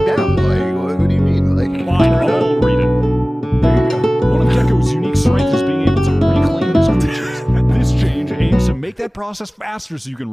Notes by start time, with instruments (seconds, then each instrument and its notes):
Already playing: nylon-string guitar F#2 C#3 F#3 B3 A4
0.17 nylon-string guitar F#3 G4
0.28 fretless electric bass F#1
0.37 fretless electric bass F#1, nylon-string guitar F#2 F#4
0.59 nylon-string guitar C#4
0.99 fretless electric bass F#1, nylon-string guitar B3
1.18 nylon-string guitar C#3
1.61 nylon-string guitar C#4
1.80 nylon-string guitar F#3
1.91 fretless electric bass F#1
1.99 fretless electric bass B1, nylon-string guitar B2 D3 D4 E4
2.15 nylon-string guitar F#4
2.22 nylon-string guitar D4
2.28 nylon-string guitar A4
2.41 nylon-string guitar A4
2.61 fretless electric bass B1, nylon-string guitar B4
2.82 nylon-string guitar B2
3.03 nylon-string guitar A4
3.43 nylon-string guitar D3
3.52 fretless electric bass B1
3.62 fretless electric bass B1, nylon-string guitar B2 E4
3.77 nylon-string guitar F#4
3.85 nylon-string guitar D4
3.90 nylon-string guitar A4
4.04 nylon-string guitar A4
4.22 fretless electric bass B1, nylon-string guitar B4
4.43 nylon-string guitar B2
4.64 nylon-string guitar A4
4.86 nylon-string guitar F#4
5.04 nylon-string guitar D3
5.14 fretless electric bass G1
5.25 fretless electric bass F#1, nylon-string guitar F#2 B3
5.39 nylon-string guitar C#4
5.53 nylon-string guitar F#4
5.85 fretless electric bass F#1, nylon-string guitar F#4
5.96 nylon-string guitar G4
6.06 nylon-string guitar C#3 F#4
6.21 nylon-string guitar E4
6.28 nylon-string guitar B3
6.36 nylon-string guitar D4
6.49 nylon-string guitar E4
6.61 nylon-string guitar F#4
6.68 nylon-string guitar F#3
6.75 fretless electric bass F#1, nylon-string guitar E4
6.88 fretless electric bass B1, nylon-string guitar B2 D3 B3 D4
7.48 fretless electric bass B1
7.69 nylon-string guitar F#2
8.30 nylon-string guitar D3
8.40 fretless electric bass B1
8.51 fretless electric bass B1, nylon-string guitar B2 F#3 B3